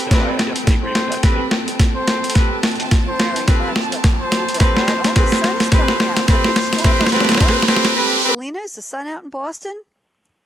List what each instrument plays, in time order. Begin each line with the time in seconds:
Already playing: string section C4 A4 G5 B5
0.10 horn section C4 G4 A4 B4, kick, snare, closed hi-hat, riser
0.39 snare, closed hi-hat
0.56 closed hi-hat
0.67 kick, snare, closed hi-hat
0.83 trumpet C5
0.95 snare, closed hi-hat
1.12 closed hi-hat
1.22 horn section C4 G4 A4 B4, string section A5, kick, snare, closed hi-hat
1.51 snare
1.68 closed hi-hat
1.79 kick, snare, closed hi-hat
1.96 trumpet C5
2.08 snare, closed hi-hat
2.24 closed hi-hat
2.30 closed hi-hat
2.35 horn section C4 G4 A4 B4, kick, snare, closed hi-hat
2.63 snare, closed hi-hat
2.67 closed hi-hat
2.71 closed hi-hat
2.75 closed hi-hat
2.80 closed hi-hat
2.83 closed hi-hat
2.86 closed hi-hat
2.89 snare, closed hi-hat
2.91 kick, closed hi-hat
3.08 trumpet C5
3.20 snare, closed hi-hat
3.36 closed hi-hat
3.47 horn section C4 G4 A4 B4, kick, snare, closed hi-hat
3.76 snare
3.92 closed hi-hat
4.04 kick, snare, closed hi-hat
4.21 trumpet C5
4.32 snare, closed hi-hat
4.49 closed hi-hat
4.54 closed hi-hat
4.60 horn section C4 G4 A4 B4, trumpet C5, kick, snare, closed hi-hat
4.77 snare
4.88 snare, closed hi-hat
5.04 snare, closed hi-hat
5.15 horn section C4 G4 A4 B4, trumpet C5, kick, snare, closed hi-hat
5.32 snare
5.44 snare, closed hi-hat
5.60 snare, closed hi-hat
5.72 horn section C4 G4 A4 B4, trumpet C5, kick, snare, closed hi-hat
5.88 snare
6.00 snare
6.17 snare, closed hi-hat
6.28 horn section C4 G4 A4 B4, trumpet C5, kick, snare, closed hi-hat
6.44 snare
6.56 snare, closed hi-hat
6.73 snare, closed hi-hat
6.78 closed hi-hat
6.84 horn section C4 G4 A4 B4, trumpet C5, kick, snare, closed hi-hat
7.01 snare
7.06 snare
7.12 horn section C4 G4 A4 B4, trumpet C5, snare, closed hi-hat
7.16 snare
7.20 snare
7.25 snare
7.29 snare, closed hi-hat
7.32 snare
7.35 snare
7.37 horn section C4 G4 A4 B4, trumpet C5, kick, snare
7.41 snare, closed hi-hat
7.48 snare
7.62 snare
7.68 horn section C4 G4 A4 B4, trumpet C5, snare, closed hi-hat
7.76 snare
7.85 snare, closed hi-hat
7.96 horn section C4 G4 A4 B4
8.24 horn section C4 G4 A4 B4